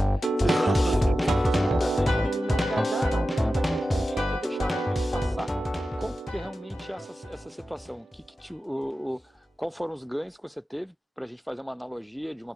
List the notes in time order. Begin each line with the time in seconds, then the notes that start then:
Already playing: G1 G5
0.22 B3 D4 F#4 A4, closed hi-hat
0.39 G1, closed hi-hat
0.48 G2 B3 D4 F#4 A4, snare, closed hi-hat
0.67 G2
0.75 kick, open hi-hat
0.93 G1, closed hi-hat
1.01 G1, kick, closed hi-hat
1.19 snare
1.28 G2 B3 D4 F#4 A4 B5, kick, snare, closed hi-hat
1.45 B3 D4 F#4 B4, kick, closed hi-hat
1.54 G2 E5 G5, snare, closed hi-hat
1.71 E2 D5, kick
1.81 B4 E5, open hi-hat
1.98 G1 G4, closed hi-hat
2.06 A1 C4 D4 G4 B4, kick, closed hi-hat
2.24 C4 D4 G4 B4
2.33 closed hi-hat
2.50 A1 C4 D4 G4 B4, kick, closed hi-hat
2.59 A2 C4 D4 G4 B4, snare, closed hi-hat
2.77 A2 C4 D4 G4 C5
2.85 open hi-hat
3.02 A1 C4 D4 G4 B4, kick, closed hi-hat
3.12 A1, closed hi-hat
3.29 snare
3.38 A2, kick, closed hi-hat
3.54 C4 D4 G4 B4, kick, closed hi-hat
3.64 E2 D5, snare, closed hi-hat
3.82 F#5
3.90 F#1 E5, kick, open hi-hat
4.08 C5, closed hi-hat
4.17 G1 F#4 G4 B4, closed hi-hat
4.43 B3 D4 F#4 A4, closed hi-hat
4.60 G1 F#4 G4 B4, closed hi-hat
4.69 G2 B3 D4 F#4 G4 B4, snare, closed hi-hat
4.87 G2
4.96 kick, open hi-hat
5.12 G1 F#4 G4 B4, closed hi-hat
5.22 G1, kick, closed hi-hat
5.39 snare
5.48 G2 B3 D4 F#4 A4, kick, closed hi-hat
5.65 B3 D4 F#4 A4, kick, closed hi-hat
5.74 E2, snare, closed hi-hat
5.92 B3 D4 F#4 A4, kick
6.01 G1, open hi-hat
6.18 closed hi-hat
6.27 A1 C4 D4 G4 B4, kick, closed hi-hat
6.44 C4 D4 G4 B4
6.53 closed hi-hat
6.70 A1 C4 D4 G4 B4, kick, closed hi-hat
6.79 A2 C4 D4 G4 B4, snare, closed hi-hat
6.97 A2 C4 D4 G4 B4
7.05 open hi-hat
7.23 A1 C4 D4 G4 B4, kick, closed hi-hat
7.32 A1, closed hi-hat
7.50 snare
7.59 A2, kick, closed hi-hat
7.76 C4 D4 G4 D5, kick, closed hi-hat
7.85 E2 D5, snare, closed hi-hat
8.11 F#1 F#5, kick, open hi-hat
8.29 E5, closed hi-hat
8.38 G1 F#4 G4 B4, closed hi-hat
8.64 B3 D4 F#4 A4, closed hi-hat
8.81 G1 F#4 G4 B4, closed hi-hat
8.90 G2 B3 D4 F#4 G4 A4 B4, snare, closed hi-hat
9.09 G2
9.17 kick, open hi-hat
9.34 G1 F#4 G4 B4, closed hi-hat
9.43 G1, closed hi-hat
9.60 snare
9.69 G2 B3 D4 F#4 A4, snare, closed hi-hat
9.87 B3 D4 F#4 A4, closed hi-hat
9.95 E2, snare, closed hi-hat
10.13 B3 D4 F#4 A4
10.22 F#1, open hi-hat
10.40 closed hi-hat